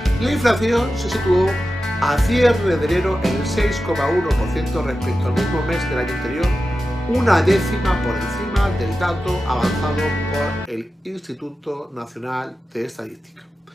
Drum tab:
HH |xxxxxx|xxxxxx|xxxxxx|xxxxxx|
SD |---r--|---o--|---o--|---o--|
BD |o-----|o---o-|o-----|o---o-|

HH |xxxxxx|
SD |---o--|
BD |o-----|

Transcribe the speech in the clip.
la inflación se situó a cierre de enero en el 6,1% respecto al mismo mes del año anterior, una décima por encima del dato avanzado por el Instituto Nacional de Estadística.